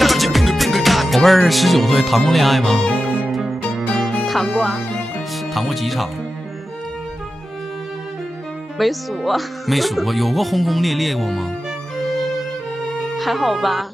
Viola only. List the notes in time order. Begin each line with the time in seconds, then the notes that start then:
0.16 A#3
0.40 A#3
0.65 G3
0.90 G3
1.16 G3
1.40 G#3
1.65 G#3
1.90 G#3
2.15 G#3
2.39 G#3
2.64 G#3
2.88 G#3
3.13 G#3
3.37 G#3
3.61 G#3
3.87 G#3
4.12 G#3
4.38 G#3
4.64 G#3
4.89 G#3
5.14 G3
5.40 G3
5.66 G3
5.91 C4
6.17 A#3
6.43 G3
6.69 A#4
7.19 G#4
7.44 G4
8.18 F4
8.44 D#4
8.68 D4
8.93 C4
9.67 A4
9.92 G4
10.41 F4
10.66 D#4
10.90 D4
11.15 F4
11.64 D5
11.89 C5
12.62 A#4
13.36 G#4